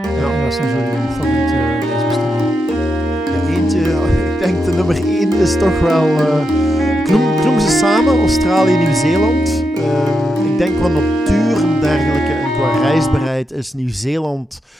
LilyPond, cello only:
\new Staff \with { instrumentName = "Cello" } { \time 9/8 \key ees \mixolydian \tempo 4. = 68 bes4. c'8 des'4 ees'8 c'4 | bes4. aes8 bes4. r8 aes8 | bes4. c'4 des'8 ees'4 f'8 | ees'2.~ ees'8 r8 g8 |
bes4. c'8 des'4 ees'8 c'4 | }